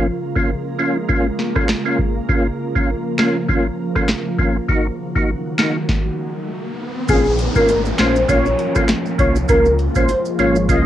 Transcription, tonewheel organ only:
0.35 A#3 C#4 F4
0.79 A#3 C#4 F4
1.09 A#3 C#4 F4
1.55 A#3 C#4 F4
1.85 A#3 C#4 F4
2.29 A#3 C#4 F4
2.75 A#3 C#4 F4
3.19 A#3 C#4 F4
3.49 A#3 C#4 F4
3.95 A#3 C#4 F4
4.39 A#3 C#4 F4
4.69 A#3 D#4 F#4
5.15 A#3 D#4 F#4
5.58 A#3 D#4 F#4
7.09 A#3 C#4 F4
7.56 A#3 C#4 F4
7.99 A#3 C#4 F4
8.29 A#3 C#4 F4
8.75 A#3 C#4 F4
9.19 A#3 C#4 F4
9.49 A#3 C#4 F4
9.96 A#3 C#4 F4
10.39 A#3 C#4 F4
10.69 A#3 C#4 F4

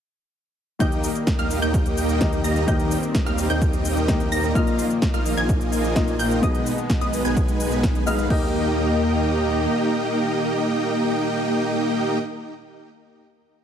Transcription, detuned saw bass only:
0.80 D#2
1.39 D#2
1.62 D#2
2.44 D#2
2.68 D#2
3.26 D#2
3.50 D#2
4.32 D#2
4.55 A#1
5.14 A#1
5.37 A#1
6.19 A#1
6.43 B1
7.01 B1
7.25 B1
8.07 B1
8.30 D#2

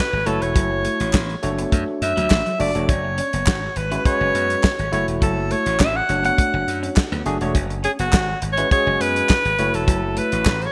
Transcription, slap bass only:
0.13 G#1
0.27 F#1
0.42 E1
0.56 F#1
1.00 A1
1.14 A1
1.44 F#1
1.72 F#2
2.02 F#2
2.17 D2
2.31 A1
2.60 F#1
2.75 E1
2.89 F#1
3.33 F#1
3.47 G#1
3.76 G#1
4.21 F#1
4.35 F#2
4.79 G#1
4.93 F#1
5.08 E1
5.22 F#1
5.66 A1
5.80 A1
6.09 F#1
6.54 F#1
6.67 F#2
7.12 D2
7.26 F#1
7.41 E1
7.55 F#1
7.99 F#1
8.13 G#1
8.42 G#1
8.87 F#1
9.00 F#2
9.45 G#1
9.59 F#1
9.74 E1
9.88 F#1
10.33 A1
10.46 A1

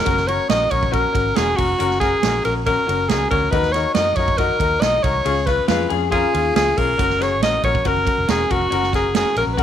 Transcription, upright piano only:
0.05 C#4 F#4 A#4
0.28 C#4 F#4 A#4
0.49 C#4 F#4 A#4
0.70 C#4 F#4 A#4
0.91 C#4 F#4 A#4
1.13 C#4 F#4 A#4
1.36 C#4 F#4 A#4
1.57 C#4 F#4 A#4
1.79 C#4 F#4 A#4
2.01 C#4 F#4 A#4
2.23 C#4 F#4 A#4
2.44 C#4 F#4 A#4
2.66 C#4 F#4 A#4
2.87 C#4 F#4 A#4
3.10 C#4 F#4 A#4
3.30 C#4 F#4 C#5
3.51 D#3 D#4 F#4 A#4
3.74 D#4 F#4 A#4
3.96 D#4 F#4 A#4
4.17 D#4 F#4 A#4
4.38 D#4 F#4 A#4
4.59 D#4 F#4 A#4
4.82 D#4 F#4 A#4
5.03 D#4 F#4 A#4
5.24 C#3 C#4 F4 G#4
5.46 C#4 F4 B4
5.69 C#4 F4 G#4
5.90 C#4 F4 G#4
6.12 C#4 F4 A#4
6.33 C#4 F4 G#4
6.55 C#4 F4 G#4
6.77 C#4 F4 G#4
6.98 C#4 F#4 A#4
7.19 C#4 F#4 G#4
7.42 C#4 F#4 A#4
7.64 C#4 F#4 A#4
7.84 C#4 F#4 A#4
8.05 C#4 F#4 A#4
8.28 C#4 F#4 A#4
8.50 C#4 F#4 A#4
8.70 C#4 F#4 A#4
8.93 C#4 F#4 A#4
9.15 C#4 F#4 A#4
9.37 C#4 F#4 A#4
9.57 C#4 F#4 A#4

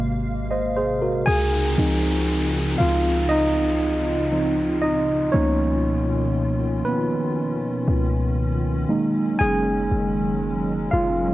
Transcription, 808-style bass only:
Already playing: G#1
1.27 C#2
1.78 C#2
2.80 C#2
5.34 C#2
7.88 C#2
9.41 F#1
9.92 F#1
10.93 F#1

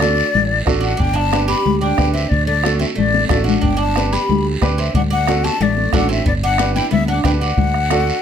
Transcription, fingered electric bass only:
Already playing: D2
0.35 A1
0.67 A1
1.00 G1
1.66 D2
1.98 D2
2.32 D2
2.98 A1
3.30 A1
3.63 G1
4.29 D2
4.62 D2
4.95 D2
5.60 A1
5.93 A1
6.26 G1
6.93 D2
7.25 D2
7.58 D2

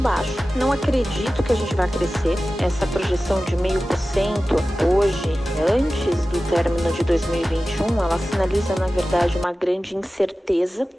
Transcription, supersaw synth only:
0.05 G#4
0.16 C5 D#5
0.27 G#4
0.38 G#4
0.49 C5 D#5
0.60 G#4
0.71 G#4
0.82 C5 D#5
0.93 G#4
1.05 G#4
1.16 G#4
1.27 C5 D#5
1.38 G#4
1.49 G#4
1.60 G#4 C5
1.71 G#4
1.82 G#4
1.93 C5 D#5
2.04 G#4
2.15 G#4
2.26 C5 D#5
2.37 G#4
2.48 G#4
2.59 G#4 F5
2.70 F4
2.81 F4
2.92 F4
3.03 G#4 F5
3.14 F4
3.25 F4
3.36 C5 D#5
3.47 F4
3.58 F4
3.69 G#4 F5
3.80 F4
3.91 F4
4.02 G#4 F5
4.14 F4
4.25 F4
4.36 C#5 F5
4.47 G#4
4.58 G#4
4.69 G#4
4.80 C#5 F5
4.91 G#4
5.02 G#4
5.13 F4 C#5
5.24 G#4
5.35 G#4
5.46 G#4 C5
5.57 G#4
5.68 G#4
5.79 C#4 A#4
5.90 G#4
6.01 G#4
6.12 C5 D#5
6.23 G#4
6.34 G#4
6.45 G#4
6.56 C5 D#5
6.67 G#4
6.78 G#4
6.89 G#4 C5
7.00 G#4
7.11 G#4
7.22 C5 D#5
7.33 G#4
7.44 G#4
7.55 C5 D#5
7.66 G#4
7.77 G#4
7.88 C5 D#5
7.99 G#4
8.10 G#4
8.21 G#4
8.33 C5 D#5
8.44 G#4
8.55 G#4
8.66 G#4 C5
8.77 G#4
8.88 G#4
8.99 C5 D#5
9.10 G#4
9.21 G#4
9.32 C5 D#5

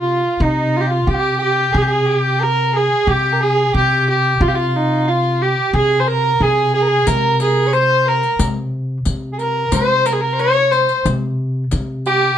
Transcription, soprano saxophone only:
Already playing: F4
0.41 D#4
0.87 F4
1.07 G4
1.14 F4
1.20 G4
1.39 G4
1.72 G#4
1.86 G#4
2.06 G4
2.40 A#4
2.67 A#4
2.73 G#4
3.08 G4
3.33 A#4
3.41 G#4
3.74 G4
4.41 F4
4.54 F4
5.08 F4
5.42 G4
5.74 G#4
6.07 A#4
6.42 G#4
6.74 G#4
6.82 A#4
6.88 G#4
7.08 A#4
7.67 C#5
7.73 C5
8.06 A#4
9.32 G#4
9.38 A#4
9.65 A#4
9.72 C5
10.07 A#4
10.33 C5
10.40 C#5
10.73 C5
12.07 G4

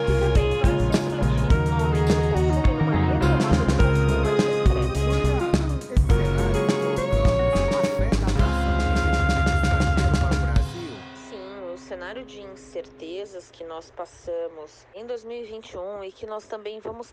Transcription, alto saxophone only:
Already playing: A#4
0.36 G#4
0.64 F4
1.51 A#4
1.93 G#4
2.35 F#4
2.50 D#4
3.79 A#4
4.24 G#4
4.66 F#4
4.89 G4
4.95 G#4
5.41 F4
6.10 A#4
6.55 G#4
6.98 C#5
8.40 F5

